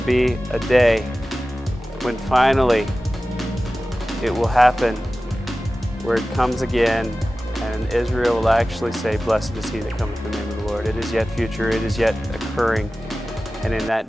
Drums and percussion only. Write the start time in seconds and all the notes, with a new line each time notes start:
0.10 kick, closed hi-hat, ride
0.19 closed hi-hat
0.28 kick, closed hi-hat, ride
0.45 closed hi-hat, ride
0.54 ride
0.62 snare, closed hi-hat, ride
0.80 kick, open hi-hat, ride
0.88 snare
0.97 closed hi-hat, ride
1.06 closed hi-hat
1.14 kick, closed hi-hat, ride
1.23 snare, ride
1.32 snare, closed hi-hat, ride
1.49 closed hi-hat, ride
1.58 closed hi-hat, ride
1.66 kick, closed hi-hat, ride
1.84 closed hi-hat, ride
1.93 ride
2.01 snare, closed hi-hat, ride
2.19 closed hi-hat, ride
2.27 kick, snare
2.36 closed hi-hat, open hi-hat
2.45 closed hi-hat
2.53 kick, closed hi-hat, ride
2.62 ride
2.70 snare, closed hi-hat, ride
2.79 snare, ride
2.88 kick, snare, closed hi-hat, ride
2.97 closed hi-hat
3.05 kick, closed hi-hat, ride
3.14 snare, ride
3.23 closed hi-hat
3.31 ride
3.40 snare, closed hi-hat, ride
3.57 kick, open hi-hat, ride
3.66 snare, closed hi-hat
3.75 closed hi-hat, ride
3.83 closed hi-hat
3.92 kick, snare, closed hi-hat, ride
4.01 snare, ride
4.09 snare, closed hi-hat, ride
4.18 snare, ride
4.27 snare, closed hi-hat, ride
4.35 snare, closed hi-hat, ride
4.44 kick, closed hi-hat, crash, ride
4.61 closed hi-hat, ride
4.70 ride
4.79 snare, closed hi-hat, ride
4.96 closed hi-hat, ride
5.05 kick, snare
5.13 closed hi-hat, open hi-hat
5.22 closed hi-hat
5.31 kick, snare, closed hi-hat, ride
5.48 snare, closed hi-hat, ride
5.65 kick, closed hi-hat, ride
5.74 closed hi-hat
5.83 kick, closed hi-hat, ride
6.00 closed hi-hat, ride
6.09 ride
6.17 snare, closed hi-hat, ride
6.35 kick, open hi-hat, ride
6.43 snare
6.52 closed hi-hat, ride
6.61 closed hi-hat
6.69 kick, closed hi-hat, ride
6.78 snare, ride
6.87 snare, closed hi-hat, ride
7.04 closed hi-hat, ride
7.13 closed hi-hat, ride
7.21 kick, closed hi-hat, ride
7.39 closed hi-hat, ride
7.47 ride
7.56 snare, closed hi-hat, ride
7.73 closed hi-hat, ride
7.82 kick, snare
7.91 closed hi-hat, open hi-hat
7.99 closed hi-hat
8.08 kick, snare, closed hi-hat, ride
8.25 snare, closed hi-hat, ride
8.43 kick, snare, closed hi-hat, ride
8.47 snare, ride
8.51 snare, closed hi-hat, ride
8.56 snare, ride
8.60 kick, closed hi-hat, ride
8.77 closed hi-hat, ride
8.86 ride
8.95 snare, closed hi-hat, ride
9.12 kick, open hi-hat, ride
9.21 snare
9.29 closed hi-hat, ride
9.38 closed hi-hat
9.47 kick, closed hi-hat, ride
9.55 snare, ride
9.64 snare, closed hi-hat, ride
9.82 closed hi-hat, ride
9.90 closed hi-hat, ride
9.99 kick, closed hi-hat, ride
10.16 closed hi-hat, ride
10.25 ride
10.33 snare, closed hi-hat, ride
10.51 closed hi-hat, ride
10.60 kick, snare
10.68 closed hi-hat, open hi-hat
10.77 closed hi-hat
10.86 kick, snare, closed hi-hat, ride
11.03 snare, closed hi-hat, ride
11.20 kick, closed hi-hat, ride
11.29 closed hi-hat
11.38 kick, closed hi-hat, ride
11.55 closed hi-hat, ride
11.64 ride
11.72 snare, closed hi-hat, ride
11.90 kick, open hi-hat, ride
11.98 snare
12.07 closed hi-hat, ride
12.16 closed hi-hat
12.24 kick, closed hi-hat, ride
12.33 snare, ride
12.42 snare, closed hi-hat, ride
12.59 closed hi-hat, ride
12.68 closed hi-hat, ride
12.76 kick, closed hi-hat, ride
12.94 closed hi-hat, ride
13.02 ride
13.11 snare, closed hi-hat, ride
13.28 snare, closed hi-hat, ride
13.37 kick, snare, ride
13.46 snare, closed hi-hat, ride
13.54 snare, closed hi-hat, ride
13.63 kick, snare, closed hi-hat, ride
13.80 snare, closed hi-hat, ride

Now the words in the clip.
be a day when finally it will happen where it comes again and Israel will actually say, Blessed is he that cometh in the name of the Lord. It is yet future, it is yet occurring. And in that